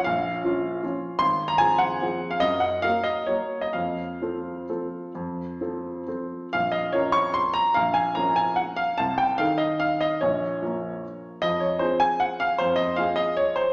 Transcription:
X:1
M:3/4
L:1/16
Q:1/4=147
K:Bbm
V:1 name="Grand piano"
f12 | c'3 b a2 g4- g f | e2 g2 f2 e2 d3 e | f12- |
f8 z4 | f2 e2 d2 d'2 c'2 b2 | f2 a2 b2 a2 g2 f2 | =a2 =g2 f2 e2 f2 e2 |
d12 | e2 d2 c2 a2 g2 f2 | c2 e2 f2 e2 d2 c2 |]
V:2 name="Grand piano"
B,,,4 [F,DF]4 [F,DF]4 | A,,,4 [F,CA]4 [F,CA]4 | G,,4 [G,B,B]4 [G,B,B]4 | F,,4 [F,C=A]4 [F,CA]4 |
F,,4 [F,C=A]4 [F,CA]4 | B,,,4 [F,DB]8 | B,,,4 [F,DB]8 | C,,4 [E,E=A]8 |
B,,,4 [F,B,B]8 | F,,4 [F,CA]8 | F,,4 [F,CA]8 |]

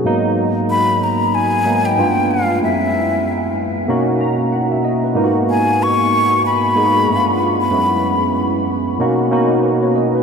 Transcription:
X:1
M:4/4
L:1/16
Q:"Swing 16ths" 1/4=94
K:G#m
V:1 name="Flute"
z4 b2 a2 g3 =g3 =f2 | e6 z8 z2 | z2 g2 c'4 b6- b b- | b4- b z8 z3 |]
V:2 name="Tine electric piano"
F z12 z3 | z8 z2 a2 f e d B- | B z12 z3 | z12 B c d B |]
V:3 name="Tine electric piano"
[G,,F,A,B,D]6 z4 [G,,F,A,B,D]2 [=G,,=A,B,=D=F]4 | [F,,G,A,B,CE]6 z2 [B,,A,CDF]2 z6 | [G,,A,B,D^EF]6 z4 [G,,A,B,DG]2 [=G,,=A,B,=D=E=F]4 | [F,,G,B,CE]6 z2 [B,,A,CDF]2 [B,,A,CDF]4 z2 |]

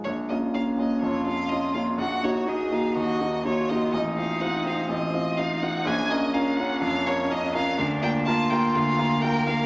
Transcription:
X:1
M:4/4
L:1/8
Q:1/4=124
K:Bbm
V:1 name="Violin"
d e f e d f e f | g d e f e2 d e | e f g f e2 f g | a e f g f d e f |
[K:Bb] f g a g f2 g f |]
V:2 name="Cello"
z4 F4 | G2 A2 G2 F2 | E4 C2 E2 | D8 |
[K:Bb] D2 F4 B2 |]
V:3 name="Grand piano"
B,,, [B,DF] [B,DF] [B,DF] F,, [B,DF] [B,DF] [B,DF] | B,,, [B,EG] [B,EG] [B,EG] E,, [B,EG] [B,EG] [B,EG] | =A,,, [CF] [CF] [CF] A,,, [CF] [CF] [CF] | B,,, [DFB] [DFB] [DFB] F,, [DFB] [DFB] [DFB] |
[K:Bb] D,, [B,FB] [B,FB] [B,FB] D,, [B,FB] [B,FB] [B,FB] |]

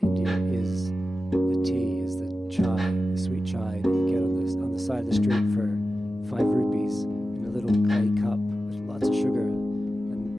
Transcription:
X:1
M:6/8
L:1/8
Q:3/8=47
K:Gblyd
V:1 name="Felt piano"
G,,3 [DGB]3 | G,,3 [DGB]3 | A,,3 [CEA]3 | A,,3 [CEA]3 |]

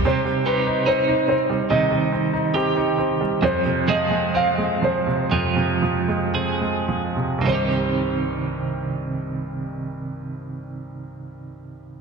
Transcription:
X:1
M:4/4
L:1/16
Q:1/4=60
K:Cm
V:1 name="Grand piano"
c2 =B2 c2 c2 e4 G4 | c2 e2 f2 c8 z2 | c16 |]
V:2 name="Clean electric guitar"
C,2 [CEG]2 E4 E,4 G4 | F,,2 [A,CA]2 C4 F,4 A4 | [C,E,CEG]16 |]
V:3 name="Grand piano" clef=bass
C, G, C E C E C G, C, G, C E C E C G, | F,, C, F, A, C A, F, C, F,, C, F, A, C A, F, C, | [C,,G,,E,G,CG]16 |]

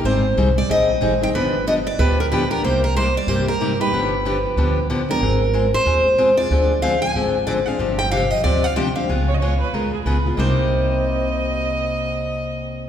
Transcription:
X:1
M:4/4
L:1/16
Q:"Swing" 1/4=186
K:Cm
V:1 name="Steel-string acoustic guitar"
c4 z2 d2 e6 g2 | =B4 e2 d2 B2 _B2 =B2 _B2 | c2 B2 c2 d2 c2 B4 =B2- | =B12 z2 _B2- |
B6 c8 d2- | d4 f2 a6 d2 f2- | f2 g2 f2 e2 d2 f2 g2 f2- | f12 z4 |
c16- | c16 |]
V:2 name="Violin"
z16 | z16 | z16 | z16 |
z16 | z16 | z16 | z2 _d e d2 _c2 B2 A2 c4 |
e16- | e16 |]
V:3 name="Steel-string acoustic guitar"
[E,G,CEA]2 z2 [E,G,CEA]2 z2 [E,G,CEA]2 z2 [E,G,CEA]2 [CEA]2 | [D,F,=B,DG]2 z2 [D,F,B,DG]2 z2 [D,F,B,DG]2 z2 [D,F,B,DG]2 [B,DG]2 | [C,G,B,EG]2 z2 [C,G,B,EG]2 z2 [C,G,B,EG]2 z2 [C,G,B,EG]2 [B,EG]2 | [D,F,=B,DG]2 z2 [D,F,B,DG]2 z2 [D,F,B,DG]2 z2 [D,F,B,DG]2 [B,DG]2 |
[A,CFA]2 z2 [A,CFA]2 z2 [A,CFA]2 z2 [A,CFA]2 [CFA]2 | [D,F,CDA]2 z2 [D,F,CDA]2 z2 [D,F,CDA]2 z2 [D,F,CDA]2 [CDA]2 | [C,F,CDG]2 z2 [C,F,CDG]2 z2 [C,F,CDG]2 z2 [C,F,CDG]2 [CDG]2 | [_D,A,_CFA]2 z2 [D,A,CFA]2 z2 [D,A,CFA]2 z2 [D,A,CFA]2 [CFA]2 |
[C,G,B,EG]16- | [C,G,B,EG]16 |]
V:4 name="Upright bass" clef=bass
A,,,4 C,,4 B,,,4 A,,,4 | G,,,8 D,,8 | C,,8 G,,8 | G,,,8 D,,8 |
A,,,8 E,,8 | D,,8 A,,,8 | G,,,8 D,,8 | _D,,8 E,,4 D,,4 |
C,,16- | C,,16 |]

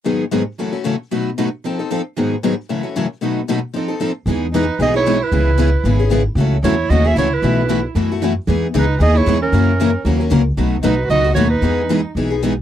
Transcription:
X:1
M:4/4
L:1/8
Q:"Swing" 1/4=228
K:E
V:1 name="Clarinet"
z8 | z8 | z8 | z8 |
z2 B2 d c2 B- | B4- B z3 | z2 c2 d e c B- | B3 z4 z |
z2 B2 d c2 ^A- | ^A4- A z3 | z2 B2 d2 c B- | B3 z4 z |]
V:2 name="Violin"
z8 | z8 | z8 | z8 |
z2 D2 G E2 E- | E4- E z3 | z2 E2 F G E E- | E3 z4 z |
z2 D2 G E2 C- | C4- C z3 | z2 D2 F2 F D- | D3 z4 z |]
V:3 name="Steel-string acoustic guitar"
[G,,D,F,B,DG] z [G,,D,F,B,DG] z [F,CEA] z [F,CEA] z | [B,,F,A,DFB] z [B,,F,A,DFB] z [=F,=C_EA] z [F,CEA] z | [G,,D,F,B,DG] z [G,,D,F,B,DG] z [F,CEA] z [F,CEA] z | [B,,F,A,DFB] z [B,,F,A,DFB] z [=F,=C_EA] z [F,CEA] z |
[E,G,B,DG] z [E,G,B,DG] z [E,G,B,DG] z [E,G,B,DG] z | [C,G,B,EG] z [C,G,B,EG] z [C,G,B,EG] z [C,G,B,EG] z | [C,F,CEA] z [C,F,CEA] z [C,F,CEA] z [C,F,CEA] z | [B,,E,A,EFB] z [B,,E,A,EFB] z [B,,E,A,EFB] z [B,,E,A,EFB] z |
[E,G,B,DG] z [E,G,B,DG] z [E,G,B,DG] z [E,G,B,DG] z | [F,CE^A] z [F,CEA] z [F,CEA] z [F,CEA] z | [B,,F,A,DFB] z [B,,F,A,DFB] z [B,,F,A,DFB] z [B,,F,A,DFB] z | [E,G,B,DG] z [E,G,B,DG] z [E,G,B,DG] z [E,G,B,DG] z |]
V:4 name="Steel-string acoustic guitar"
[G,,D,F,B,DG] z [G,,D,F,B,DG] z [F,,C,E,A,CF] [E,A,CF] [F,,C,E,A,CF] z | [B,,F,A,DF] z [B,,F,A,DF] z [=F,=C_EA] [CEA] [F,CEA] z | [G,,D,F,B,DG] z [G,,D,F,B,DG] z [F,,C,E,A,CF] [E,A,CF] [F,,C,E,A,CF] z | [B,,F,A,DF] z [B,,F,A,DF] z [=F,=C_EA] [CEA] [F,CEA] z |
[E,B,DG] z [E,B,DG] z [E,B,DG] [B,DG] [E,B,DG] z | [C,E,B,CG] z [C,E,B,CG] z [C,E,B,CG] [B,CG] [C,E,B,CG] z | [C,E,A,CF] z [C,E,A,CF] z [C,E,A,CF] [A,CF] [C,E,A,CF] z | [B,,E,A,EF] z [B,,E,A,EF] z [B,,E,A,EF] [A,EF] [B,,E,A,EF] z |
[E,B,DG] z [E,B,DG] z [E,B,DG] [B,DG] [E,B,DG] z | [C,E,^A,CF] z [C,E,A,CF] z [C,E,A,CF] [A,CF] [C,E,A,CF] z | [B,,F,A,DF] z [B,,F,A,DF] z [B,,F,A,DF] [A,DF] [B,,F,A,DF] z | [E,B,DG] z [E,B,DG] z [E,B,DG] [B,DG] [E,B,DG] z |]
V:5 name="Upright bass" clef=bass
z8 | z8 | z8 | z8 |
E,,4 B,,,4 | C,,4 G,,,4 | C,,2 E,,2 D,,2 C,,2 | B,,,4 F,,4 |
E,,2 C,,2 D,,2 E,,2 | F,,4 D,,2 C,,2 | B,,,2 B,,,2 C,,2 D,,2 | E,,4 B,,,4 |]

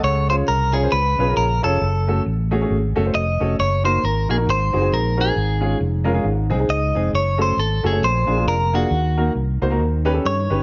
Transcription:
X:1
M:4/4
L:1/16
Q:"Swing" 1/4=135
K:Db
V:1 name="Clean electric guitar"
d2 c2 B2 A2 _c4 B2 =A2- | =A4 z8 e4 | d2 c2 B2 A2 c4 B2 A2- | A4 z8 e4 |
d2 c2 =A2 _A2 c4 B2 G2- | G4 z8 d4 |]
V:2 name="Grand piano"
[=Ag]2 [DF_Ad] z3 [DFAd] [DFAc] z2 [DFA_c] [DFAB] z2 [DFAd] z | z2 [=A,DG=A] z3 [A,DG_A] [=A,DG_A] z2 [=A,DG=A] [A,DGc] z2 [A,DGA] z | z2 [B,EGB] z3 [B,EGB] [B,EGB] z2 [CEGA] [CEGA] z2 [CEGB] z | z2 [A,DFA] z3 [A,DFB] [A,DFA] z2 [A,CEA] [A,CEA] z2 [A,CEA] z |
z2 [=A,DG=A] z3 [A,DGA] [A,DGA] z2 [B,=DF_A] [B,DFA] z2 [B,DFA] z | z2 [B,EGB] z3 [B,EGc] [B,EGB] z2 [DE=G=B] [DEG=A] z2 [DEGB] z |]
V:3 name="Grand piano" clef=bass
D,6 z2 D,6 z2 | z16 | z8 A,,6 z2 | A,,6 z2 A,,6 z2 |
z8 B,,6 z2 | E,6 z2 E,6 z2 |]
V:4 name="Fingered electric bass" clef=bass
D,,4 C,,4 D,,2 _C,,2 B,,,2 F,,,2 | G,,,4 =A,,,4 _A,,,2 G,,,2 F,,,2 F,,,2 | G,,,4 A,,,2 B,,,2 A,,,2 G,,,2 B,,,4 | A,,,4 F,,,4 A,,,2 C,,2 D,,2 F,,,2 |
G,,,4 A,,,2 G,,,2 B,,,2 B,,,2 F,,,4 | E,,4 C,,2 D,,2 E,,4 =G,,2 =G,,,2 |]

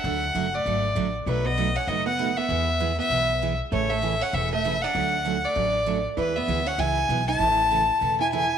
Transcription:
X:1
M:4/4
L:1/8
Q:"Swing" 1/4=196
K:A
V:1 name="Fiddle"
f3 d4 z | B ^d2 f d f2 e- | e3 e4 z | c e2 f e e2 f- |
f3 d4 z | B e2 f g3 a- | a4- a g g2 |]
V:2 name="Hollow-body jazz guitar"
D3 A,4 z | F, B,2 C B, B,2 B,- | B,3 B,4 z | A, A,2 C A, A,2 D- |
D3 A,4 z | E, B,2 C E3 E- | E4- E E E2 |]
V:3 name="Steel-string acoustic guitar"
[D,F,A,DF] z [D,F,A,DF] z [D,F,A,DF] z [D,F,A,DF] z | [B,,F,A,^DF] z [B,,F,A,DF] z [B,,F,A,DF] z [B,,F,A,DF] z | [E,G,B,EG] z [E,G,B,EG] z [E,G,B,EG] z [E,G,B,EG] z | [C,E,A,CG] z [C,E,A,CG] z [C,E,A,CG] z [C,E,A,CG] z |
[D,F,A,CF] z [D,F,A,CF] z [D,F,A,CF] z [D,F,A,CF] z | [E,G,B,EG] z [E,G,B,EG] z [E,G,B,EG] z [E,G,B,EG] z | [C,E,A,CG] z [C,E,A,CG] z [C,E,A,CG] z [C,E,A,CG] z |]
V:4 name="Upright bass" clef=bass
D,,2 F,,,2 G,,,2 A,,,2 | B,,,4 F,,,4 | E,,4 B,,,4 | A,,,4 E,,,4 |
D,,4 A,,,4 | E,,2 D,,2 C,,2 B,,,2 | A,,,4 E,,,4 |]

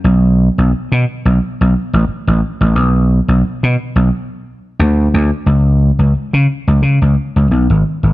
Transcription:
X:1
M:4/4
L:1/16
Q:"Swing 16ths" 1/4=88
K:C#phr
V:1 name="Slap bass" clef=bass
B,,,3 B,,, z B,, z B,,, z B,,, z A,,, z A,,, z A,,, | B,,,3 B,,, z B,, z B,,, z4 D,,2 D,, z | C,,3 C,, z C, z C,, C, C,, z C,, B,,, G,,, z G,,, |]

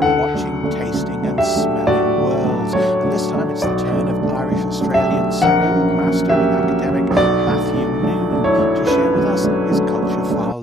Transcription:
X:1
M:4/4
L:1/8
Q:1/4=68
K:Bm
V:1 name="Upright piano"
[Af]3 [Ge] [Fd]2 [Fc]2 | [Fd]3 [Ge] [^Af]2 [Ge]2 | [Fd]3 [Ec] [DB]2 z2 |]
V:2 name="Upright piano"
(3D,, [F,A,D] [F,A,D] (3[F,A,D] [F,A,D] [F,A,D] (3A,, [F,A,D] [F,A,D] (3[F,A,D] [F,A,D] [F,A,D] | (3B,,, [F,A,D] [F,A,D] (3[F,A,D] [F,A,D] [F,A,D] (3^A,,, [F,^A,C] [F,A,C] (3[F,A,C] [F,A,C] [F,A,C] | (3B,,, [F,A,D] [F,A,D] (3[F,A,D] [F,A,D] [F,A,D] (3F,, [F,A,D] [F,A,D] (3[F,A,D] [F,A,D] [F,A,D] |]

